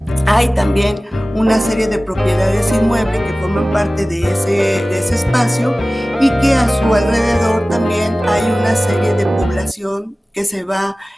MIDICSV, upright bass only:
0, 0, Header, 1, 3, 480
1, 0, Start_track
1, 0, Key_signature, -3, "minor"
1, 0, Tempo, 518135
1, 76, Time_signature, 4, 2, 24, 8
1, 8999, End_track
2, 0, Start_track
2, 0, Title_t, "Upright bass"
2, 0, Program_c, 0, 32
2, 67, Note_on_c, 0, 36, 86
2, 840, Note_off_c, 0, 36, 0
2, 1032, Note_on_c, 0, 31, 83
2, 1959, Note_off_c, 0, 31, 0
2, 1993, Note_on_c, 0, 32, 82
2, 2763, Note_off_c, 0, 32, 0
2, 2801, Note_on_c, 0, 33, 68
2, 2948, Note_off_c, 0, 33, 0
2, 2953, Note_on_c, 0, 39, 89
2, 3880, Note_off_c, 0, 39, 0
2, 3913, Note_on_c, 0, 43, 79
2, 4684, Note_off_c, 0, 43, 0
2, 4714, Note_on_c, 0, 41, 64
2, 4865, Note_off_c, 0, 41, 0
2, 4873, Note_on_c, 0, 47, 85
2, 5323, Note_off_c, 0, 47, 0
2, 5355, Note_on_c, 0, 38, 72
2, 5804, Note_off_c, 0, 38, 0
2, 5838, Note_on_c, 0, 36, 85
2, 6763, Note_off_c, 0, 36, 0
2, 6797, Note_on_c, 0, 41, 86
2, 7722, Note_off_c, 0, 41, 0
2, 7761, Note_on_c, 0, 43, 83
2, 8683, Note_off_c, 0, 43, 0
2, 8717, Note_on_c, 0, 38, 84
2, 8999, Note_off_c, 0, 38, 0
2, 8999, End_track
3, 0, Start_track
3, 0, Title_t, "Muted upright bass strokes"
3, 872, Note_on_c, 9, 29, 38
3, 964, Note_off_c, 9, 29, 0
3, 8999, End_track
0, 0, End_of_file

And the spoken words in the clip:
hay también una serie de propiedades inmuebles que forman parte de ese, de ese espacio y que a su alrededor también hay una serie de población que se va